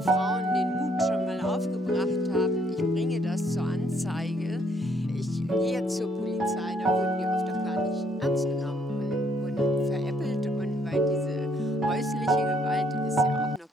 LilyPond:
<<
  \new Staff \with { instrumentName = "Felt piano" } { \time 6/8 \key fis \minor \tempo 4. = 44 << { fis''4 e''8 d''8 b'8 a'8 | gis'2 r4 | cis''4 gis''8 fis''4 d''8 | cis''4 b'8 cis''4 r8 |
cis''4 gis''8 fis''4 fis''8 | } \\ { d''4 cis''8 b'8 gis'8 fis'8 | e'2 r4 | <e' a'>4. <a' cis''>4. | <eis' gis'>4. <eis' gis'>4. |
<fis' a'>4. <a' cis''>4. | } >> }
  \new Staff \with { instrumentName = "Clean electric guitar" } { \time 6/8 \key fis \minor << { a'16 d'8. d'16 fis'8 d'8. d'16 fis'16 | d'16 d'8. d'16 d'16 d'16 d'4~ d'16 | <e' fis' a'>16 fis'16 a'8 fis'8 <e' fis' a'>16 fis'16 a'8 fis'8 | <cis' eis' b'>16 eis'16 b'8 eis'8 <cis' eis' b'>16 eis'16 b'8 eis'8 |
<cis' fis'>16 fis'16 fis'8 fis'8 <cis' fis' cis''>16 fis'16 cis''4 | } \\ { fis8 b16 fis8. fis8 b16 fis8. | e8 gis16 b,8. e8 gis16 b,16 d16 e16 | fis8. a8. fis8. a8. | cis8. gis8. cis8. gis8. |
d8. a8. d8. a16 cis16 d16 | } >> }
>>